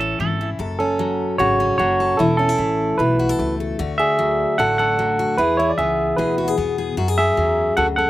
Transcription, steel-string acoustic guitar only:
Already playing: E3 E4 A4
0.01 C#4
0.20 E3
0.41 E4
0.59 F#2 A4
0.80 C#4
0.99 F#3
1.39 C#3 A4
1.60 C#4
1.79 F#3
2.00 A4
2.19 E3 E4
2.39 C#4
2.49 E4
2.58 A3
2.99 B2 A4
3.19 F#4
3.29 A4
3.39 A3
3.60 A4
3.79 D3 F#4
3.99 D4
4.19 F#3
4.59 A2 F#4
4.79 D4
4.99 F#3
5.19 F#4
5.38 E3 G#4
5.60 G#4
5.79 B3
6.18 B2 G#4
6.38 F#4
6.48 G#4
6.58 B3
6.78 G#4
6.97 F#2 F#4
7.08 G#4
7.18 C#4
7.37 F#3
7.77 C#3 F#4
7.98 C#4

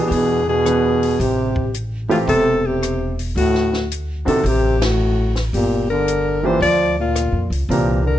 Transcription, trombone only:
0.07 B2
0.13 B2
0.47 B2
1.19 C3
2.09 A2
2.27 C3
2.65 C3
3.36 A2
4.27 C3
4.44 C3
4.82 A2
5.53 A#2
5.91 D3
6.44 E3
6.62 F3
6.99 A#2
7.70 A#2
8.04 D3

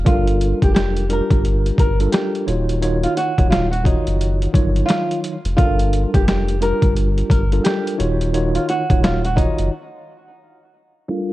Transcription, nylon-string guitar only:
0.07 F4
0.64 G4
0.75 G4
1.13 A#4
1.80 A#4
2.12 G4
3.03 F4
3.17 F#4
3.50 F4
3.71 F#4
3.85 D#4
4.86 F4
5.57 F4
6.14 G4
6.28 G4
6.63 A#4
7.30 A#4
7.64 G4
8.55 F4
8.69 F#4
9.03 F4
9.25 F#4
9.36 D#4
11.10 F4

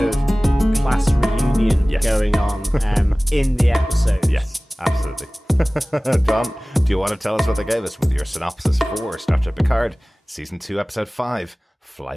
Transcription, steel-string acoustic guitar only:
0.13 C#3
0.28 G#3
0.44 C#3
0.60 A3
0.75 C#3
0.91 C#4
1.07 C#3
1.23 G#3
1.39 C#3
1.54 A3

